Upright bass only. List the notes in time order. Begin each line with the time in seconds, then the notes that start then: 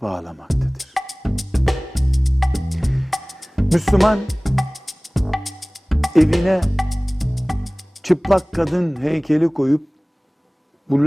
0.50 C2
1.25 G1
1.54 C2
1.95 C2
2.54 E2
2.83 C2
3.58 G1
3.88 C2
4.45 C2
5.16 G1
5.91 D2
6.21 G1
6.62 G1
7.21 B1
7.49 G1
8.25 D2
8.53 G1
9.11 G1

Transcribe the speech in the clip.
bağlamaktadır. Müslüman evine çıplak kadın heykeli koyup bu